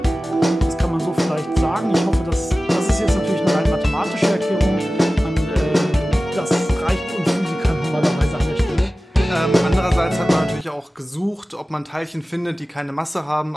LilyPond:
<<
  \new Staff \with { instrumentName = "Lead electric guitar" } { \time 4/4 \key fis \phrygian \tempo 4 = 158 r1 | r2 r8 g'4 e''8 | d''4. d''8 e''4 d''8 d''8~ | d''8 a'8 a'4. fis'4 d''8 |
ais'4. ais'8 cis''4 ais'4 | ais'2. r4 | a'4. fis''8 fis''8 e''4 r8 | }
  \new Staff \with { instrumentName = "Clean electric guitar" } { \time 4/4 \key fis \phrygian <e g'>8 d'16 e'16 b8 e'8 b8 e'8 b8 g'8 | <e g'>8 d'16 e'16 b8 e'8 b8 e'8 b8 g'8 | <e a'>8 d'8 a8 d'8 a8 d'8 a8 a'8 | <e a'>8 d'8 a8 d'8 a8 d'8 a8 a'8 |
<ais fis'>8 b16 cis'16 ais8 cis'8 ais8 cis'8 ais8 fis'8 | <ais fis'>8 cis'8 ais8 cis'8 ais8 b16 cis'16 r4 | fis8 a8 cis'8 a8 cis'8 fis'8 b16 cis'16 a8 | }
  \new Staff \with { instrumentName = "Steel-string acoustic guitar" } { \time 4/4 \key fis \phrygian <b, e b e' g'>8. <b e' g'>8. <e b e' g'>4 <e b e' g'>8 <e b e' g'>8. <b e' g'>16 | <b, e b e' g'>8. <b e' g'>8. <e b e' g'>4 <e b e' g'>8 <e b e' g'>8. <b e' g'>16 | <a, d e a d' a'>8. <e a d' a'>8. <e a d' a'>4 <e a d' a'>8 <e a d' a'>8. <e a d' a'>16 | <a, d e a d' a'>8. <e a d' a'>8. <e a d' a'>4 <e a d' a'>8 <e a d' a'>8. <e a d' a'>16 |
<fis, cis fis ais cis' ais'>8. <fis ais cis' ais'>8. <fis ais cis' ais'>4 <fis ais cis' ais'>8 <fis ais cis' ais'>8. <fis ais cis' ais'>16 | <fis, cis fis ais cis' ais'>8. <fis ais cis' ais'>8. <fis ais cis' ais'>4 <fis ais cis' ais'>8 r4 | <fis a cis' a'>8. <a cis' a'>4~ <a cis' a'>16 <fis a cis' a'>8 <fis a cis' a'>8. <a cis' a'>8. | }
  \new Staff \with { instrumentName = "Picked electric bass" } { \clef bass \time 4/4 \key fis \phrygian r1 | r1 | r1 | r1 |
r1 | r1 | b,,8 b,,8 b,,8 b,,8 b,,8 b,,8 b,,8 a,,8 | }
  \new DrumStaff \with { instrumentName = "Drums" } \drummode { \time 4/4 <hh bd>8 hh8 <hh sn>8 <hh bd>8 <hh bd>8 hh8 <hh sn>8 hh8 | <hh bd>8 hh8 <hh sn>8 <hh bd>8 <hh bd>8 <hh bd>8 <hh sn>8 <hh bd>8 | <hh bd>8 hh8 <hh sn>8 <hh bd>8 <hh bd>8 <hh sn>8 <hh sn>8 hh8 | <hh bd>8 hh8 <hh sn>8 <hh bd>8 <hh bd>8 <hh bd sn>8 <hh sn>8 <hh bd>8 |
<hh bd>8 hh8 <hh sn>8 <hh bd>8 <hh bd>8 hh8 <hh sn>8 hh8 | <hh bd>8 hh8 <hh sn>8 <hh bd>8 <hh bd>8 <hh bd>8 <cymc bd>4 | <cymc bd>8 hh8 <hh sn>8 <hh bd>8 <hh bd>8 <hh sn>8 <hh sn>8 hh8 | }
>>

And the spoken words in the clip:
Das kann man so vielleicht sagen. Ich hoffe, dass das ist jetzt natürlich eine rein mathematische Erklärung. Man, äh, das reicht uns Physikern normalerweise an der Stelle. Ähm, andererseits hat man natürlich auch gesucht, ob man Teilchen findet, die keine Masse haben,